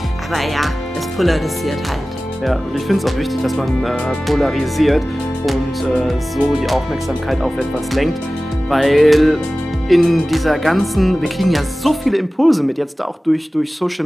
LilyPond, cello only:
\new Staff \with { instrumentName = "Cello" } { \time 4/4 \key a \phrygian \tempo 4 = 99 f'4 f'4 a'4. r8 | c'4 c'4 d'2 | c'4 c'4 e'2 | c'4 c'8 c'2~ c'8~ |
c'2. r4 | }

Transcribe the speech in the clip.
aber ja, es polarisiert halt. Ja, und ich finde es auch wichtig, dass man äh, polarisiert und äh, so die Aufmerksamkeit auf etwas lenkt, weil in dieser ganzen, wir kriegen ja so viele Impulse mit, jetzt auch durch, durch Social